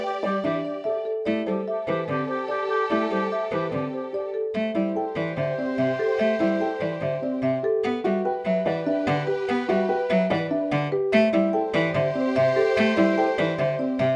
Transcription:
0.00 1.02 G4 medium
0.00 1.02 D5 medium
0.00 0.30 G5 medium
0.05 0.19 G4 medium
0.23 0.39 G3 medium
0.23 0.39 G4 medium
0.23 0.50 D5 medium
0.44 0.59 E3 medium
0.44 0.71 D4 medium
0.44 0.59 G4 medium
0.44 0.71 E5 medium
0.65 0.80 G4 soft
0.65 0.91 D5 medium
0.84 1.01 G4 soft
0.84 1.12 A4 medium
0.84 1.12 E5 medium
1.05 1.32 A4 medium
1.25 1.42 A3 medium
1.25 1.53 E4 medium
1.25 4.31 G4 medium
1.25 1.42 G4 soft
1.25 4.31 A4 medium
1.25 1.53 D5 medium
1.46 1.62 G3 medium
1.46 1.62 G4 medium
1.46 1.74 A4 medium
1.46 1.73 C5 medium
1.68 1.82 G4 medium
1.68 1.94 E5 medium
1.87 2.03 E3 medium
1.87 2.03 G4 medium
1.87 2.15 B4 medium
1.87 2.14 C5 medium
2.08 2.24 D3 medium
2.08 2.35 C4 medium
2.08 2.23 G4 medium
2.08 2.35 D5 medium
2.29 2.44 G4 medium
2.29 2.56 C5 medium
2.48 2.76 G4 medium
2.48 2.65 G4 medium
2.48 2.76 D5 loud
2.69 2.85 G4 medium
2.69 2.96 A4 medium
2.90 3.06 A3 medium
2.90 3.17 E4 medium
2.90 3.05 G4 medium
2.90 3.17 D5 medium
3.10 3.26 G3 medium
3.10 3.25 G4 medium
3.10 3.38 A4 medium
3.10 3.38 C5 medium
3.31 3.46 G4 medium
3.31 3.59 E5 medium
3.51 3.67 E3 medium
3.51 3.67 G4 medium
3.51 3.79 B4 medium
3.51 3.79 C5 medium
3.72 3.88 D3 medium
3.72 3.99 C4 medium
3.72 3.88 G4 medium
3.72 3.99 D5 medium
3.93 4.08 G4 soft
3.93 4.20 C5 medium
4.13 4.40 G4 medium
4.13 4.29 G4 soft
4.13 4.41 D5 medium
4.34 4.61 A4 medium
4.54 4.70 A3 medium
4.54 7.59 G4 medium
4.54 7.59 C5 medium
4.54 4.82 E5 medium
4.75 4.90 G3 medium
4.75 5.02 E4 loud
4.75 5.03 D5 medium
4.95 5.23 A4 medium
4.95 5.23 G5 medium
5.16 5.31 E3 medium
5.16 5.43 D5 medium
5.37 5.52 D3 medium
5.37 5.64 C5 medium
5.37 5.64 E5 medium
5.58 5.85 C4 medium
5.58 5.85 D5 medium
5.78 5.93 C3 medium
5.78 6.05 E5 medium
5.99 6.26 G4 medium
5.99 6.26 A4 medium
6.19 6.35 A3 medium
6.19 6.46 E5 loud
6.39 6.55 G3 medium
6.39 6.67 E4 loud
6.39 6.67 D5 medium
6.60 6.87 A4 medium
6.60 6.88 G5 medium
6.80 6.96 E3 medium
6.80 7.08 D5 loud
7.01 7.17 D3 medium
7.01 7.28 C5 medium
7.01 7.29 E5 medium
7.22 7.49 C4 medium
7.22 7.49 D5 medium
7.42 7.58 C3 medium
7.42 7.70 E5 loud
7.63 7.90 G4 medium
7.63 7.90 A4 medium
7.84 7.99 B3 loud
7.84 10.88 G4 medium
7.84 10.88 B4 medium
7.84 8.11 F#5 loud
8.04 8.20 G3 medium
8.04 8.31 F#4 loud
8.04 8.31 E5 medium
8.25 8.52 B4 medium
8.25 8.52 G5 medium
8.45 8.61 F#3 medium
8.45 8.72 E5 loud
8.66 8.81 E3 medium
8.66 8.93 D5 medium
8.66 8.93 F#5 medium
8.86 9.13 D4 medium
8.86 9.13 E5 medium
9.07 9.22 D3 loud
9.07 9.34 F#5 loud
9.27 9.54 G4 medium
9.27 9.54 B4 medium
9.49 9.64 B3 loud
9.49 9.75 F#5 loud
9.69 9.84 G3 medium
9.69 9.95 F#4 loud
9.69 9.96 E5 medium
9.89 10.16 B4 medium
9.89 10.16 G5 medium
10.10 10.25 F#3 loud
10.10 10.37 E5 loud
10.30 10.46 E3 medium
10.30 10.57 D5 medium
10.30 10.57 F#5 medium
10.51 10.78 D4 medium
10.51 10.78 E5 medium
10.72 10.87 D3 loud
10.72 10.98 F#5 loud
10.92 11.19 G4 medium
10.92 11.19 B4 medium
11.12 11.28 A3 loud
11.12 14.15 G4 loud
11.12 14.15 C5 loud
11.12 11.39 E5 loud
11.33 11.48 G3 medium
11.33 11.60 E4 loud
11.33 11.60 D5 medium
11.53 11.80 A4 medium
11.53 11.80 G5 medium
11.74 11.89 E3 loud
11.74 12.01 D5 loud
11.94 12.10 D3 medium
11.94 12.21 C5 medium
11.94 12.22 E5 medium
12.15 12.42 C4 medium
12.15 12.42 D5 medium
12.36 12.51 C3 loud
12.36 12.63 E5 loud
12.56 12.83 G4 medium
12.56 12.83 A4 medium
12.76 12.92 A3 loud
12.76 13.03 E5 loud
12.97 13.13 G3 medium
12.97 13.24 E4 loud
12.97 13.24 D5 medium
13.17 13.45 A4 medium
13.17 13.45 G5 loud
13.38 13.54 E3 loud
13.38 13.65 D5 loud
13.58 13.74 D3 medium
13.58 13.86 C5 medium
13.58 13.86 E5 medium
13.79 14.06 C4 medium
13.79 14.06 D5 medium
13.99 14.15 C3 loud
13.99 14.15 E5 loud

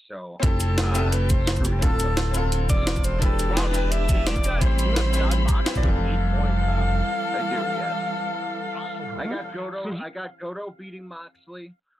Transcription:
0.40 1.03 F1 loud
0.40 1.81 A3 medium
0.40 0.90 C4 medium
0.40 0.92 E4 medium
0.40 1.81 G4 medium
0.40 1.14 A4 loud
0.40 kick loud
0.40 closed hi-hat loud
0.44 0.94 G4 medium
0.44 0.95 A4 loud
0.60 closed hi-hat medium
0.60 cabasa medium
0.78 snare loud
0.78 closed hi-hat loud
0.92 1.77 C4 loud
0.92 1.79 E4 medium
0.92 closed hi-hat medium
0.92 cabasa medium
0.96 1.81 G4 medium
0.96 1.82 A4 loud
1.05 1.84 F1 medium
1.12 1.32 B4 loud
1.12 closed hi-hat loud
1.30 1.67 C5 loud
1.30 kick loud
1.30 closed hi-hat medium
1.30 cabasa medium
1.47 snare loud
1.47 closed hi-hat loud
1.57 kick medium
1.57 cabasa soft
1.65 1.82 G4 medium
1.65 closed hi-hat medium
1.65 cabasa medium
1.79 2.42 D1 medium
1.79 2.30 C4 medium
1.79 3.20 C4 medium
1.79 2.32 E4 medium
1.79 2.48 A4 loud
1.79 kick loud
1.79 closed hi-hat loud
1.83 2.33 F4 medium
1.83 2.34 A4 medium
2.00 closed hi-hat medium
2.00 cabasa medium
2.17 snare loud
2.17 closed hi-hat loud
2.31 3.18 C4 medium
2.31 3.19 E4 medium
2.31 closed hi-hat medium
2.31 cabasa medium
2.36 3.20 F4 medium
2.36 3.21 A4 loud
2.44 2.68 D1 medium
2.52 closed hi-hat loud
2.69 3.21 E1 medium
2.69 3.06 D5 loud
2.69 kick loud
2.69 closed hi-hat medium
2.69 cabasa medium
2.87 snare loud
2.87 closed hi-hat loud
2.96 kick medium
2.96 cabasa soft
3.04 3.23 C5 loud
3.04 closed hi-hat medium
3.04 cabasa medium
3.19 3.82 E1 loud
3.19 3.69 D4 medium
3.19 4.60 D4 medium
3.19 3.72 E4 medium
3.19 4.60 G4 medium
3.19 3.58 A4 loud
3.19 kick loud
3.19 closed hi-hat medium
3.23 3.73 G4 medium
3.23 3.74 B4 medium
3.39 closed hi-hat medium
3.39 cabasa medium
3.57 3.93 B4 loud
3.57 snare loud
3.57 closed hi-hat loud
3.71 4.58 D4 medium
3.71 4.59 E4 medium
3.71 closed hi-hat medium
3.71 cabasa medium
3.75 4.60 G4 medium
3.75 4.61 B4 loud
3.84 4.63 E1 medium
3.92 4.28 E5 loud
3.92 closed hi-hat medium
4.09 kick loud
4.09 closed hi-hat medium
4.09 cabasa medium
4.26 4.61 D5 loud
4.26 snare loud
4.26 closed hi-hat loud
4.36 kick medium
4.36 cabasa soft
4.44 closed hi-hat medium
4.44 cabasa medium
4.58 5.22 A1 medium
4.58 5.82 G3 medium
4.58 5.09 C4 medium
4.58 5.82 C4 medium
4.58 5.11 E4 medium
4.58 5.62 C5 loud
4.58 5.82 B5 medium
4.58 kick loud
4.58 closed hi-hat loud
4.62 5.12 G4 medium
4.62 5.13 C5 medium
4.79 closed hi-hat medium
4.79 cabasa medium
4.96 snare loud
4.96 closed hi-hat medium
5.11 5.63 C4 loud
5.11 5.64 E4 medium
5.11 closed hi-hat medium
5.11 cabasa medium
5.15 5.65 G4 medium
5.15 5.66 C5 loud
5.23 5.47 A1 medium
5.31 closed hi-hat medium
5.49 kick loud
5.49 closed hi-hat medium
5.49 cabasa medium
5.65 5.72 C4 medium
5.65 5.73 E4 medium
5.65 5.73 G4 medium
5.65 5.74 B4 loud
5.65 snare loud
5.65 closed hi-hat loud
5.74 5.83 B1 medium
5.74 5.77 C4 loud
5.74 5.83 E4 medium
5.74 5.84 G4 medium
5.74 5.84 D5 loud
5.74 kick medium
5.74 cabasa soft
5.79 9.56 E3 medium
5.79 9.53 C4 medium
5.83 7.02 F1 loud
5.83 9.56 E3 medium
5.83 9.56 G3 medium
5.83 9.60 G4 medium
5.83 9.56 A4 medium
5.83 9.56 F5 loud
5.83 kick loud
5.89 9.63 A4 medium

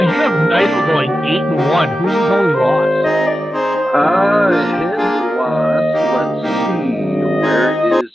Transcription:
0.06 0.28 A#3 medium
0.06 0.28 D4 soft
0.06 0.29 G4 medium
0.06 0.57 A#4 medium
0.31 0.53 A#1 medium
0.56 0.79 C2 medium
0.56 0.78 A#3 soft
0.56 0.79 D4 soft
0.56 0.79 G4 medium
0.56 1.06 D5 medium
0.81 1.03 D2 medium
1.05 2.02 D#2 medium
1.05 1.53 G4 medium
1.56 1.78 A#3 soft
1.56 1.79 D#4 medium
1.56 2.06 G4 medium
1.56 1.79 G4 soft
2.05 2.27 A#3 soft
2.05 2.27 D#4 medium
2.05 2.28 G4 medium
2.05 2.56 A#4 medium
2.54 3.49 G#1 medium
2.54 3.03 C5 medium
3.03 3.25 C4 medium
3.03 3.25 D#4 soft
3.03 3.26 G#4 medium
3.03 3.29 D#5 loud
3.27 3.51 D5 medium
3.52 3.73 C4 medium
3.52 3.74 D#4 soft
3.52 3.74 G#4 medium
3.52 3.74 C5 medium
3.77 3.99 C5 medium
4.00 4.94 A#1 medium
4.00 4.45 F4 medium
4.49 4.70 A#3 medium
4.49 4.70 D4 medium
4.49 4.60 F4 medium
4.49 4.71 F4 medium
4.72 4.83 G4 medium
4.96 5.18 A#3 medium
4.96 5.18 D4 medium
4.96 5.19 F4 medium
4.96 5.19 G#4 medium
5.21 5.43 A#4 medium
5.44 5.93 D#2 medium
5.44 6.39 D#5 medium
5.93 6.16 A#3 medium
5.93 6.16 D#4 soft
5.93 6.16 G4 medium
6.18 6.40 D2 medium
6.42 6.66 C2 medium
6.42 6.65 A#3 medium
6.42 6.66 D#4 medium
6.42 6.66 G4 medium
6.67 6.90 A#1 medium
6.92 7.89 G#1 medium
6.92 7.93 D#5 medium
7.42 7.64 C4 medium
7.42 7.65 D#4 soft
7.42 7.65 G#4 medium
7.90 8.01 C4 medium
7.90 8.01 D#4 medium
7.90 8.01 G#4 medium
7.90 8.01 C5 medium

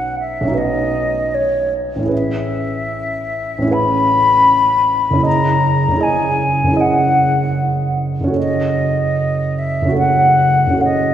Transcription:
0.00 0.40 B1 soft
0.00 0.43 C#4 soft
0.00 0.46 D#4 soft
0.00 0.49 F#4 soft
0.00 0.52 B4 soft
0.00 0.19 F#5 soft
0.19 0.58 E5 soft
0.41 1.99 B1 soft
0.41 1.98 C#4 soft
0.48 2.02 D#4 soft
0.48 2.04 F#4 soft
0.54 2.06 B4 soft
0.54 1.35 D#5 medium
1.34 1.73 C#5 soft
1.96 3.57 A1 soft
1.96 3.60 C#4 soft
2.02 3.63 E4 soft
2.02 3.66 G#4 soft
2.08 3.68 B4 soft
2.08 3.74 E5 medium
3.58 5.14 A1 soft
3.58 5.12 C#4 soft
3.65 5.15 E4 soft
3.65 5.19 G#4 soft
3.71 5.21 B4 soft
3.71 5.25 B5 medium
5.10 5.87 F#1 soft
5.10 5.90 C#4 soft
5.17 5.93 E4 soft
5.17 5.96 G#4 soft
5.23 5.99 D#5 soft
5.23 6.04 A#5 medium
5.88 6.62 F#1 soft
5.88 6.66 C#4 soft
5.94 6.69 E4 soft
5.94 6.72 G#4 soft
6.01 6.75 D#5 soft
6.01 6.82 G#5 soft
6.64 8.19 F#1 soft
6.64 8.22 C#4 soft
6.70 8.28 E4 soft
6.70 8.30 G#4 soft
6.77 8.31 D#5 soft
6.77 7.97 F#5 medium
8.21 9.80 F#1 soft
8.21 9.84 C#4 soft
8.27 9.87 F#4 soft
8.27 9.90 A4 soft
8.33 9.92 C#5 soft
8.33 9.59 D#5 medium
9.58 9.97 E5 soft
9.82 10.66 F#1 soft
9.82 10.69 C#4 soft
9.88 10.72 F#4 soft
9.88 10.75 A4 soft
9.95 10.78 C#5 soft
9.95 10.81 F#5 medium
10.67 11.13 F#1 soft
10.67 11.13 C#4 soft
10.73 11.13 F#4 soft
10.73 11.13 A4 soft
10.80 11.13 C#5 soft
10.80 11.13 D#5 medium

